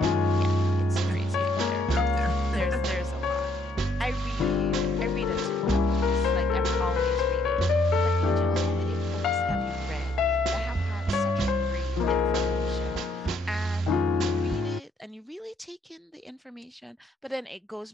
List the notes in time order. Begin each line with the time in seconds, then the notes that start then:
Already playing: C#5
0.00 F#2 D#3 G#3 C#4, brush sweep, snare
0.04 F4
0.96 brush sweep, snare, hi-hat pedal
1.34 C#5
1.57 G#3 A#3, snare
1.88 C#2, brush sweep, snare
1.97 F5
2.60 C5
2.84 brush sweep, snare, hi-hat pedal
3.23 C#5
3.77 G1, brush sweep, snare
4.39 D3 G3 C4 F4
4.73 C5, brush sweep, snare, hi-hat pedal
4.98 A#4
5.22 A4
5.35 muted upright bass stroke, snare
5.45 G4
5.63 G3 A#3
5.68 C2 C#4, brush sweep, snare
5.73 E4
6.02 A#4
6.24 C5
6.50 A4
6.65 brush sweep, snare, hi-hat pedal
6.73 A#4
6.96 B4
7.19 C5
7.45 C#5
7.58 F2, brush sweep, snare
7.69 D5
7.92 A4
8.23 E3 A3 D4 G4
8.56 brush sweep, snare, hi-hat pedal
9.24 F5
9.49 C2, brush sweep
10.18 E5
10.46 brush sweep, snare, hi-hat pedal
10.75 F2
11.07 G2, snare
11.13 C#5
11.38 C2, brush sweep, snare
11.48 C5
11.96 F3 A#3
12.03 D#4
12.07 G#4 A#4
12.34 brush sweep, snare, hi-hat pedal
12.94 muted upright bass stroke, snare
13.25 F2, brush sweep, snare
13.86 D#3 G#3 C#4
13.92 F4
14.20 brush sweep, snare, hi-hat pedal
14.51 G#2